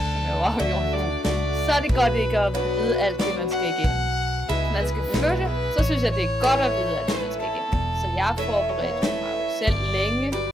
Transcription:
Already playing: fingered electric bass D2, steel-string acoustic guitar D3, fiddle A4
0.59 fingered electric bass D2, steel-string acoustic guitar D3 A3 D4 F#4, honky-tonk piano F#4 A4 D5, fiddle E5, ride
0.93 fiddle D5
1.24 fingered electric bass C#2, steel-string acoustic guitar A3 D4 F#4, honky-tonk piano F#4 A4 D5, fiddle D5, snare, ride
1.89 fingered electric bass B1, steel-string acoustic guitar B2, fiddle B4, kick, ride
2.54 steel-string acoustic guitar F#3 B3 D4 F#4, honky-tonk piano F#4 B4 D5, fiddle B4, ride
2.87 steel-string acoustic guitar D4 F#4
3.18 steel-string acoustic guitar F#3 B3 D4 F#4, honky-tonk piano F#4 B4 D5, fiddle D5, snare, ride
3.51 fiddle F#5
3.84 fingered electric bass B1, steel-string acoustic guitar B2, kick, ride
4.48 fingered electric bass C#2, steel-string acoustic guitar E3 G#3 B3 E4, honky-tonk piano E4 G#4 B4, fiddle E5, ride
4.80 steel-string acoustic guitar B3 E4, fiddle B4
5.12 fingered electric bass B1, steel-string acoustic guitar E3 G#3 B3 E4, honky-tonk piano E4 G#4 B4, snare, ride
5.45 steel-string acoustic guitar B3 E4, fiddle B4
5.78 fingered electric bass A1, steel-string acoustic guitar A2, fiddle C#5, kick, ride
6.11 fiddle C#5
6.42 steel-string acoustic guitar E3 A3 C#4 E4, honky-tonk piano E4 A4 C#5, ride
7.07 steel-string acoustic guitar E3 A3 C#4 E4, honky-tonk piano E4 A4 C#5, fiddle B4, snare, ride
7.40 steel-string acoustic guitar C#4 E4, fiddle A4
7.72 fingered electric bass E1, steel-string acoustic guitar E2, kick, ride
8.37 steel-string acoustic guitar E3 A3 C#4 E4, honky-tonk piano E4 A4 C#5, fiddle E5, ride
8.69 fiddle C#5
9.02 steel-string acoustic guitar E3 A3 C#4 E4, honky-tonk piano E4 A4 C#5, fiddle E5, snare, ride
9.67 fingered electric bass G1, steel-string acoustic guitar G2, fiddle D5, kick, ride
10.32 steel-string acoustic guitar F#2, honky-tonk piano G4 B4 D5, fiddle D5, ride

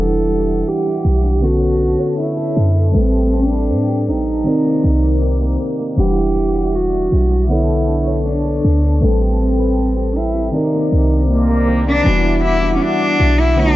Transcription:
Already playing: 808-style bass E1, tine electric piano E3 G3 D4 F#5, nylon-string guitar E3 D4, analog synth pad G4 E5 F#5 D6, cello A4
0.10 nylon-string guitar D4
0.29 nylon-string guitar G3
0.67 nylon-string guitar G3, cello G4
0.86 nylon-string guitar D4
1.04 808-style bass B1, nylon-string guitar G3
1.24 nylon-string guitar D4
1.40 tine electric piano D3 B3 C#4, nylon-string guitar B3, cello F#4, analog synth pad A4 C#5 A5 C#6
1.44 tine electric piano A4
1.61 nylon-string guitar A4
1.80 nylon-string guitar D4
1.99 nylon-string guitar C#5
2.18 nylon-string guitar D4, cello E4
2.37 nylon-string guitar A4
2.56 808-style bass F#2, nylon-string guitar D4
2.75 nylon-string guitar A4
2.92 808-style bass A1, tine electric piano G3 C4 B4, nylon-string guitar A3, cello C4, analog synth pad G5
2.96 tine electric piano A4
3.13 nylon-string guitar G4
3.32 nylon-string guitar C4, cello D4
3.51 nylon-string guitar B4
3.70 808-style bass A2, nylon-string guitar C4
3.89 nylon-string guitar G4
4.08 808-style bass A1, nylon-string guitar C4, cello D#4
4.26 nylon-string guitar G4
4.44 nylon-string guitar C3, tine electric piano D#3 C4 D5, analog synth pad D#4 C5 A#5 D6
4.48 tine electric piano A#4
4.65 nylon-string guitar A#3
4.84 808-style bass C2, nylon-string guitar D#3
5.22 nylon-string guitar D#3
5.41 nylon-string guitar A#3
5.60 nylon-string guitar D#3
5.79 nylon-string guitar A#3
5.96 808-style bass E1, tine electric piano E3 G3 D4, nylon-string guitar E3, analog synth pad G3 E5 F#5 D6, cello G4
6.00 tine electric piano F#5
6.17 nylon-string guitar D4
6.36 nylon-string guitar G3
6.55 nylon-string guitar F#4
6.74 nylon-string guitar G3, cello F#4
6.93 nylon-string guitar D4
7.12 808-style bass B1, nylon-string guitar G3
7.31 nylon-string guitar D4
7.48 tine electric piano D3 B3 A4 C#5, nylon-string guitar B3, analog synth pad D4 A4 A5 C#6, cello E4
7.69 nylon-string guitar A4
7.87 nylon-string guitar D4
8.07 nylon-string guitar C#5
8.26 nylon-string guitar D4, cello D4
8.45 nylon-string guitar A4
8.64 808-style bass D2, nylon-string guitar D4
8.83 nylon-string guitar A4
9.00 808-style bass A1, tine electric piano G3 C4 B4, nylon-string guitar A3, cello C4, analog synth pad G5
9.04 tine electric piano A4
9.21 nylon-string guitar G4
9.40 nylon-string guitar C4
9.59 nylon-string guitar B4
9.78 nylon-string guitar C4
9.97 nylon-string guitar G4
10.16 nylon-string guitar C4, cello E4
10.35 nylon-string guitar G4
10.52 nylon-string guitar C3, tine electric piano D#3 C4 A#4 D5, cello D#4, analog synth pad C5 D5 A#5 D6
10.73 nylon-string guitar A#3
10.92 808-style bass C2, nylon-string guitar D#3
11.11 nylon-string guitar D4
11.30 nylon-string guitar D#3, cello A#3
11.49 nylon-string guitar A#3
11.68 nylon-string guitar D#3
11.87 nylon-string guitar A#3, cello D4
12.04 808-style bass E1, tine electric piano E3 G3 B3 D4, nylon-string guitar E3, analog synth pad G3 E5 F#5 D6
12.08 tine electric piano F#4
12.25 nylon-string guitar D4
12.43 cello E4, nylon-string guitar F#4
12.63 nylon-string guitar D4
12.76 cello C#4
12.81 cello D4, nylon-string guitar F#4
13.00 nylon-string guitar D4
13.19 808-style bass B1, nylon-string guitar F#4
13.38 nylon-string guitar D4, cello E4
13.56 tine electric piano D3 A3 B3 C#5, nylon-string guitar B3, analog synth pad D4 B4 A5 C#6, cello D4
13.60 tine electric piano F4
13.66 tine electric piano F#4

